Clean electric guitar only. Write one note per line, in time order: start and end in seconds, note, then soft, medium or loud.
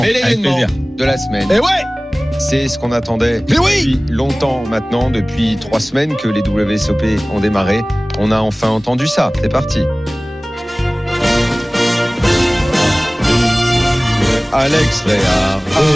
1.07 1.41 F#5 medium
1.44 1.77 C6 medium
1.80 1.96 F#5 medium
1.97 2.13 D5 medium
2.15 3.54 D5 medium
4.30 4.47 D4 medium
4.48 4.65 F4 medium
4.66 5.01 G4 medium
5.02 5.72 A#3 loud
6.11 6.28 D5 loud
6.29 6.46 C#5 medium
6.48 6.64 C5 medium
6.66 6.83 D5 medium
6.84 7.03 C5 medium
7.03 7.20 A#4 medium
7.20 7.54 G4 medium
7.57 8.26 G4 medium
9.00 9.18 D5 loud
9.18 9.34 C5 medium
9.35 9.53 C5 medium
9.53 9.70 D5 medium
9.71 9.89 C5 medium
9.89 10.07 A#4 medium
10.07 10.42 G4 medium
10.44 11.13 A#4 loud
12.62 12.74 D5 medium